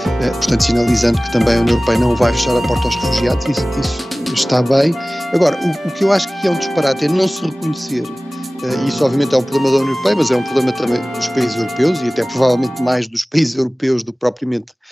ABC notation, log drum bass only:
X:1
M:4/4
L:1/16
Q:"Swing 16ths" 1/4=111
K:Bb
V:1 name="Log drum bass" clef=bass
B,,,3 B,,,3 C,,4 B,,,2 C,,2 C,,2 | B,,,3 C,,3 B,,,3 z B,,,2 z4 | z16 | z16 |
z16 | z16 |]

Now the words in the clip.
uh, portanto sinalizando que também a União Europeia não vai fechar a porta aos refugiados, isso, isso está bem. Agora, o, o, que eu acho que é um disparate é não se reconhecer Uh, isso, obviamente, é um problema da União Europeia, mas é um problema também dos países europeus e até provavelmente mais dos países europeus do que propriamente